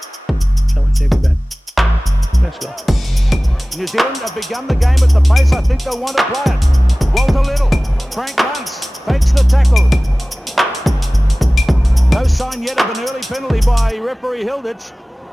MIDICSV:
0, 0, Header, 1, 3, 480
1, 0, Start_track
1, 0, Tempo, 550459
1, 591, Time_signature, 4, 2, 24, 8
1, 12140, End_track
2, 0, Start_track
2, 0, Title_t, "Analog synth bass"
2, 0, Program_c, 0, 38
2, 352, Note_on_c, 0, 30, 79
2, 1009, Note_off_c, 0, 30, 0
2, 1070, Note_on_c, 0, 38, 85
2, 1156, Note_off_c, 0, 38, 0
2, 1550, Note_on_c, 0, 33, 94
2, 1712, Note_off_c, 0, 33, 0
2, 1794, Note_on_c, 0, 30, 91
2, 1954, Note_off_c, 0, 30, 0
2, 2032, Note_on_c, 0, 35, 95
2, 2117, Note_off_c, 0, 35, 0
2, 2515, Note_on_c, 0, 30, 101
2, 2930, Note_off_c, 0, 30, 0
2, 2994, Note_on_c, 0, 35, 83
2, 3078, Note_off_c, 0, 35, 0
2, 4192, Note_on_c, 0, 37, 83
2, 4849, Note_off_c, 0, 37, 0
2, 4912, Note_on_c, 0, 35, 83
2, 4997, Note_off_c, 0, 35, 0
2, 5773, Note_on_c, 0, 37, 100
2, 5873, Note_on_c, 0, 35, 94
2, 5886, Note_off_c, 0, 37, 0
2, 6034, Note_off_c, 0, 35, 0
2, 6113, Note_on_c, 0, 30, 80
2, 6197, Note_off_c, 0, 30, 0
2, 6252, Note_on_c, 0, 30, 81
2, 6312, Note_off_c, 0, 30, 0
2, 6354, Note_on_c, 0, 28, 100
2, 6770, Note_off_c, 0, 28, 0
2, 6829, Note_on_c, 0, 31, 83
2, 6915, Note_off_c, 0, 31, 0
2, 8029, Note_on_c, 0, 35, 79
2, 8687, Note_off_c, 0, 35, 0
2, 8748, Note_on_c, 0, 31, 88
2, 8835, Note_off_c, 0, 31, 0
2, 9711, Note_on_c, 0, 31, 92
2, 9873, Note_off_c, 0, 31, 0
2, 9951, Note_on_c, 0, 35, 96
2, 10113, Note_off_c, 0, 35, 0
2, 10193, Note_on_c, 0, 35, 103
2, 10609, Note_off_c, 0, 35, 0
2, 10670, Note_on_c, 0, 38, 85
2, 10756, Note_off_c, 0, 38, 0
2, 11868, Note_on_c, 0, 30, 78
2, 12140, Note_off_c, 0, 30, 0
2, 12140, End_track
3, 0, Start_track
3, 0, Title_t, "Drums"
3, 19, Note_on_c, 9, 82, 42
3, 106, Note_off_c, 9, 82, 0
3, 118, Note_on_c, 9, 82, 29
3, 205, Note_off_c, 9, 82, 0
3, 253, Note_on_c, 9, 36, 56
3, 340, Note_off_c, 9, 36, 0
3, 357, Note_on_c, 9, 82, 71
3, 444, Note_off_c, 9, 82, 0
3, 498, Note_on_c, 9, 82, 42
3, 585, Note_off_c, 9, 82, 0
3, 598, Note_on_c, 9, 82, 31
3, 685, Note_off_c, 9, 82, 0
3, 836, Note_on_c, 9, 82, 68
3, 923, Note_off_c, 9, 82, 0
3, 974, Note_on_c, 9, 36, 94
3, 978, Note_on_c, 9, 82, 38
3, 1061, Note_off_c, 9, 36, 0
3, 1065, Note_off_c, 9, 82, 0
3, 1078, Note_on_c, 9, 82, 30
3, 1166, Note_off_c, 9, 82, 0
3, 1319, Note_on_c, 9, 82, 69
3, 1406, Note_off_c, 9, 82, 0
3, 1461, Note_on_c, 9, 82, 40
3, 1548, Note_off_c, 9, 82, 0
3, 1554, Note_on_c, 9, 39, 77
3, 1560, Note_on_c, 9, 82, 30
3, 1641, Note_off_c, 9, 39, 0
3, 1647, Note_off_c, 9, 82, 0
3, 1799, Note_on_c, 9, 82, 72
3, 1887, Note_off_c, 9, 82, 0
3, 1941, Note_on_c, 9, 82, 45
3, 2029, Note_off_c, 9, 82, 0
3, 2041, Note_on_c, 9, 82, 32
3, 2128, Note_off_c, 9, 82, 0
3, 2280, Note_on_c, 9, 82, 71
3, 2367, Note_off_c, 9, 82, 0
3, 2423, Note_on_c, 9, 82, 38
3, 2510, Note_off_c, 9, 82, 0
3, 2514, Note_on_c, 9, 49, 102
3, 2515, Note_on_c, 9, 36, 116
3, 2520, Note_on_c, 9, 82, 36
3, 2601, Note_off_c, 9, 49, 0
3, 2603, Note_off_c, 9, 36, 0
3, 2608, Note_off_c, 9, 82, 0
3, 2656, Note_on_c, 9, 46, 31
3, 2743, Note_off_c, 9, 46, 0
3, 2761, Note_on_c, 9, 82, 75
3, 2848, Note_off_c, 9, 82, 0
3, 2895, Note_on_c, 9, 46, 51
3, 2895, Note_on_c, 9, 75, 53
3, 2897, Note_on_c, 9, 36, 104
3, 2901, Note_on_c, 9, 82, 40
3, 2982, Note_off_c, 9, 46, 0
3, 2982, Note_off_c, 9, 75, 0
3, 2984, Note_off_c, 9, 36, 0
3, 2989, Note_off_c, 9, 82, 0
3, 2999, Note_on_c, 9, 82, 35
3, 3087, Note_off_c, 9, 82, 0
3, 3136, Note_on_c, 9, 46, 42
3, 3223, Note_off_c, 9, 46, 0
3, 3243, Note_on_c, 9, 82, 79
3, 3330, Note_off_c, 9, 82, 0
3, 3378, Note_on_c, 9, 46, 53
3, 3384, Note_on_c, 9, 82, 42
3, 3465, Note_off_c, 9, 46, 0
3, 3471, Note_off_c, 9, 82, 0
3, 3478, Note_on_c, 9, 39, 81
3, 3484, Note_on_c, 9, 82, 34
3, 3565, Note_off_c, 9, 39, 0
3, 3572, Note_off_c, 9, 82, 0
3, 3618, Note_on_c, 9, 46, 47
3, 3705, Note_off_c, 9, 46, 0
3, 3723, Note_on_c, 9, 82, 78
3, 3810, Note_off_c, 9, 82, 0
3, 3857, Note_on_c, 9, 46, 57
3, 3863, Note_on_c, 9, 82, 45
3, 3944, Note_off_c, 9, 46, 0
3, 3951, Note_off_c, 9, 82, 0
3, 3963, Note_on_c, 9, 82, 35
3, 4050, Note_off_c, 9, 82, 0
3, 4097, Note_on_c, 9, 36, 63
3, 4184, Note_off_c, 9, 36, 0
3, 4202, Note_on_c, 9, 82, 77
3, 4289, Note_off_c, 9, 82, 0
3, 4337, Note_on_c, 9, 46, 58
3, 4343, Note_on_c, 9, 82, 46
3, 4424, Note_off_c, 9, 46, 0
3, 4430, Note_off_c, 9, 82, 0
3, 4442, Note_on_c, 9, 82, 34
3, 4529, Note_off_c, 9, 82, 0
3, 4577, Note_on_c, 9, 46, 31
3, 4664, Note_off_c, 9, 46, 0
3, 4675, Note_on_c, 9, 75, 56
3, 4682, Note_on_c, 9, 82, 77
3, 4763, Note_off_c, 9, 75, 0
3, 4769, Note_off_c, 9, 82, 0
3, 4815, Note_on_c, 9, 36, 102
3, 4816, Note_on_c, 9, 46, 51
3, 4816, Note_on_c, 9, 75, 55
3, 4823, Note_on_c, 9, 82, 41
3, 4903, Note_off_c, 9, 36, 0
3, 4904, Note_off_c, 9, 46, 0
3, 4904, Note_off_c, 9, 75, 0
3, 4910, Note_off_c, 9, 82, 0
3, 4921, Note_on_c, 9, 82, 34
3, 5008, Note_off_c, 9, 82, 0
3, 5054, Note_on_c, 9, 46, 43
3, 5141, Note_off_c, 9, 46, 0
3, 5158, Note_on_c, 9, 82, 79
3, 5246, Note_off_c, 9, 82, 0
3, 5295, Note_on_c, 9, 46, 55
3, 5302, Note_on_c, 9, 82, 44
3, 5382, Note_off_c, 9, 46, 0
3, 5389, Note_off_c, 9, 82, 0
3, 5392, Note_on_c, 9, 39, 79
3, 5398, Note_on_c, 9, 82, 35
3, 5479, Note_off_c, 9, 39, 0
3, 5486, Note_off_c, 9, 82, 0
3, 5533, Note_on_c, 9, 46, 46
3, 5621, Note_off_c, 9, 46, 0
3, 5634, Note_on_c, 9, 36, 112
3, 5638, Note_on_c, 9, 82, 80
3, 5721, Note_off_c, 9, 36, 0
3, 5725, Note_off_c, 9, 82, 0
3, 5771, Note_on_c, 9, 46, 56
3, 5778, Note_on_c, 9, 82, 49
3, 5859, Note_off_c, 9, 46, 0
3, 5865, Note_off_c, 9, 82, 0
3, 5875, Note_on_c, 9, 82, 34
3, 5962, Note_off_c, 9, 82, 0
3, 6012, Note_on_c, 9, 46, 31
3, 6099, Note_off_c, 9, 46, 0
3, 6113, Note_on_c, 9, 36, 58
3, 6116, Note_on_c, 9, 82, 76
3, 6200, Note_off_c, 9, 36, 0
3, 6203, Note_off_c, 9, 82, 0
3, 6250, Note_on_c, 9, 46, 54
3, 6250, Note_on_c, 9, 75, 73
3, 6257, Note_on_c, 9, 82, 43
3, 6338, Note_off_c, 9, 46, 0
3, 6338, Note_off_c, 9, 75, 0
3, 6344, Note_off_c, 9, 82, 0
3, 6353, Note_on_c, 9, 36, 124
3, 6356, Note_on_c, 9, 82, 37
3, 6440, Note_off_c, 9, 36, 0
3, 6443, Note_off_c, 9, 82, 0
3, 6491, Note_on_c, 9, 46, 32
3, 6578, Note_off_c, 9, 46, 0
3, 6597, Note_on_c, 9, 82, 78
3, 6684, Note_off_c, 9, 82, 0
3, 6733, Note_on_c, 9, 36, 105
3, 6734, Note_on_c, 9, 46, 49
3, 6734, Note_on_c, 9, 75, 53
3, 6740, Note_on_c, 9, 82, 44
3, 6820, Note_off_c, 9, 36, 0
3, 6821, Note_off_c, 9, 46, 0
3, 6821, Note_off_c, 9, 75, 0
3, 6827, Note_off_c, 9, 82, 0
3, 6840, Note_on_c, 9, 82, 34
3, 6927, Note_off_c, 9, 82, 0
3, 6974, Note_on_c, 9, 46, 41
3, 7062, Note_off_c, 9, 46, 0
3, 7077, Note_on_c, 9, 82, 78
3, 7165, Note_off_c, 9, 82, 0
3, 7213, Note_on_c, 9, 46, 56
3, 7220, Note_on_c, 9, 82, 46
3, 7300, Note_off_c, 9, 46, 0
3, 7307, Note_off_c, 9, 82, 0
3, 7312, Note_on_c, 9, 39, 77
3, 7318, Note_on_c, 9, 82, 35
3, 7399, Note_off_c, 9, 39, 0
3, 7406, Note_off_c, 9, 82, 0
3, 7455, Note_on_c, 9, 46, 43
3, 7542, Note_off_c, 9, 46, 0
3, 7557, Note_on_c, 9, 82, 86
3, 7644, Note_off_c, 9, 82, 0
3, 7692, Note_on_c, 9, 46, 55
3, 7698, Note_on_c, 9, 82, 50
3, 7779, Note_off_c, 9, 46, 0
3, 7786, Note_off_c, 9, 82, 0
3, 7799, Note_on_c, 9, 82, 36
3, 7886, Note_off_c, 9, 82, 0
3, 7933, Note_on_c, 9, 36, 68
3, 8020, Note_off_c, 9, 36, 0
3, 8037, Note_on_c, 9, 82, 74
3, 8124, Note_off_c, 9, 82, 0
3, 8171, Note_on_c, 9, 46, 57
3, 8178, Note_on_c, 9, 82, 49
3, 8259, Note_off_c, 9, 46, 0
3, 8265, Note_off_c, 9, 82, 0
3, 8278, Note_on_c, 9, 82, 36
3, 8365, Note_off_c, 9, 82, 0
3, 8412, Note_on_c, 9, 46, 29
3, 8500, Note_off_c, 9, 46, 0
3, 8512, Note_on_c, 9, 75, 53
3, 8519, Note_on_c, 9, 82, 74
3, 8599, Note_off_c, 9, 75, 0
3, 8606, Note_off_c, 9, 82, 0
3, 8651, Note_on_c, 9, 46, 50
3, 8651, Note_on_c, 9, 75, 58
3, 8653, Note_on_c, 9, 36, 113
3, 8657, Note_on_c, 9, 82, 41
3, 8738, Note_off_c, 9, 46, 0
3, 8738, Note_off_c, 9, 75, 0
3, 8740, Note_off_c, 9, 36, 0
3, 8745, Note_off_c, 9, 82, 0
3, 8755, Note_on_c, 9, 82, 35
3, 8842, Note_off_c, 9, 82, 0
3, 8891, Note_on_c, 9, 46, 38
3, 8979, Note_off_c, 9, 46, 0
3, 8995, Note_on_c, 9, 82, 78
3, 9082, Note_off_c, 9, 82, 0
3, 9129, Note_on_c, 9, 46, 51
3, 9135, Note_on_c, 9, 82, 46
3, 9216, Note_off_c, 9, 46, 0
3, 9223, Note_off_c, 9, 82, 0
3, 9229, Note_on_c, 9, 39, 79
3, 9236, Note_on_c, 9, 82, 34
3, 9317, Note_off_c, 9, 39, 0
3, 9323, Note_off_c, 9, 82, 0
3, 9371, Note_on_c, 9, 46, 43
3, 9459, Note_off_c, 9, 46, 0
3, 9471, Note_on_c, 9, 36, 100
3, 9478, Note_on_c, 9, 82, 79
3, 9558, Note_off_c, 9, 36, 0
3, 9565, Note_off_c, 9, 82, 0
3, 9613, Note_on_c, 9, 46, 51
3, 9619, Note_on_c, 9, 82, 47
3, 9700, Note_off_c, 9, 46, 0
3, 9706, Note_off_c, 9, 82, 0
3, 9717, Note_on_c, 9, 82, 35
3, 9805, Note_off_c, 9, 82, 0
3, 9853, Note_on_c, 9, 46, 30
3, 9940, Note_off_c, 9, 46, 0
3, 9951, Note_on_c, 9, 36, 61
3, 9957, Note_on_c, 9, 82, 82
3, 10038, Note_off_c, 9, 36, 0
3, 10045, Note_off_c, 9, 82, 0
3, 10093, Note_on_c, 9, 46, 51
3, 10093, Note_on_c, 9, 75, 73
3, 10099, Note_on_c, 9, 82, 45
3, 10180, Note_off_c, 9, 46, 0
3, 10180, Note_off_c, 9, 75, 0
3, 10187, Note_off_c, 9, 82, 0
3, 10191, Note_on_c, 9, 36, 121
3, 10198, Note_on_c, 9, 82, 35
3, 10278, Note_off_c, 9, 36, 0
3, 10285, Note_off_c, 9, 82, 0
3, 10332, Note_on_c, 9, 46, 31
3, 10419, Note_off_c, 9, 46, 0
3, 10436, Note_on_c, 9, 82, 75
3, 10524, Note_off_c, 9, 82, 0
3, 10570, Note_on_c, 9, 46, 47
3, 10570, Note_on_c, 9, 75, 53
3, 10572, Note_on_c, 9, 36, 107
3, 10577, Note_on_c, 9, 82, 42
3, 10658, Note_off_c, 9, 46, 0
3, 10658, Note_off_c, 9, 75, 0
3, 10659, Note_off_c, 9, 36, 0
3, 10664, Note_off_c, 9, 82, 0
3, 10676, Note_on_c, 9, 82, 35
3, 10763, Note_off_c, 9, 82, 0
3, 10811, Note_on_c, 9, 46, 39
3, 10898, Note_off_c, 9, 46, 0
3, 10916, Note_on_c, 9, 82, 78
3, 11003, Note_off_c, 9, 82, 0
3, 11051, Note_on_c, 9, 46, 55
3, 11057, Note_on_c, 9, 82, 44
3, 11138, Note_off_c, 9, 46, 0
3, 11144, Note_off_c, 9, 82, 0
3, 11151, Note_on_c, 9, 39, 75
3, 11157, Note_on_c, 9, 82, 34
3, 11238, Note_off_c, 9, 39, 0
3, 11245, Note_off_c, 9, 82, 0
3, 11291, Note_on_c, 9, 46, 40
3, 11379, Note_off_c, 9, 46, 0
3, 11396, Note_on_c, 9, 82, 80
3, 11484, Note_off_c, 9, 82, 0
3, 11532, Note_on_c, 9, 46, 55
3, 11539, Note_on_c, 9, 82, 47
3, 11619, Note_off_c, 9, 46, 0
3, 11626, Note_off_c, 9, 82, 0
3, 11636, Note_on_c, 9, 82, 34
3, 11723, Note_off_c, 9, 82, 0
3, 11773, Note_on_c, 9, 36, 64
3, 11860, Note_off_c, 9, 36, 0
3, 11876, Note_on_c, 9, 82, 78
3, 11963, Note_off_c, 9, 82, 0
3, 12009, Note_on_c, 9, 46, 51
3, 12015, Note_on_c, 9, 82, 44
3, 12096, Note_off_c, 9, 46, 0
3, 12102, Note_off_c, 9, 82, 0
3, 12140, End_track
0, 0, End_of_file